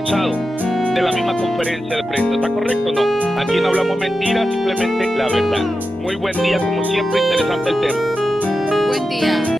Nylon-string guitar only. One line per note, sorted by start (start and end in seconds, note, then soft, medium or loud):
0.08 1.09 C3 medium
0.08 0.41 F#3 medium
0.08 0.41 A#3 medium
0.08 0.41 D#4 medium
0.60 0.94 F#3 medium
0.60 0.95 A#3 medium
0.60 0.95 D#4 medium
1.12 2.13 B2 medium
1.12 1.27 A3 medium
1.12 1.27 D#4 medium
1.12 1.27 F4 medium
1.38 2.12 A3 medium
1.38 2.12 D#4 medium
1.38 2.12 F4 medium
2.17 3.18 A#3 medium
2.17 2.64 C#4 medium
2.17 2.64 G#4 medium
2.17 2.65 C5 medium
2.69 3.20 C#4 medium
2.69 3.20 G#4 medium
2.69 3.21 C5 medium
3.21 4.22 F3 medium
3.47 4.20 C#4 medium
3.47 4.21 G#4 medium
3.47 4.21 C5 medium
4.25 5.26 G3 medium
4.25 4.73 A#3 medium
4.25 4.73 F4 medium
4.25 4.73 A4 medium
4.77 5.27 A#3 medium
4.77 5.27 F4 medium
4.77 5.27 A4 medium
5.29 6.30 F#2 medium
5.29 5.51 E3 medium
5.29 5.51 A#3 medium
5.29 5.51 D#4 medium
5.56 6.29 E3 medium
5.56 6.29 A#3 medium
5.56 6.30 D#4 medium
6.34 7.35 F3 medium
6.34 6.56 G#3 medium
6.34 6.56 D#4 medium
6.34 6.56 G4 medium
6.61 7.34 G#3 medium
6.61 7.34 D#4 medium
6.61 7.34 G4 medium
7.38 8.39 C3 medium
7.38 8.38 G#3 medium
7.38 8.38 D#4 medium
7.38 8.38 G4 medium
8.42 9.43 D#3 medium
8.42 9.16 G3 medium
8.42 9.16 C#4 medium
8.42 9.16 F4 medium
9.20 9.57 G3 medium
9.20 9.57 A#3 medium
9.20 9.57 E4 medium
9.46 9.57 C3 medium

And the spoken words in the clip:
echado de la misma conferencia de prensa. ¿Está correcto o no? Aquí no hablamos mentiras, simplemente la verdad. Muy buen día, como siempre, interesante el tema. Buen día,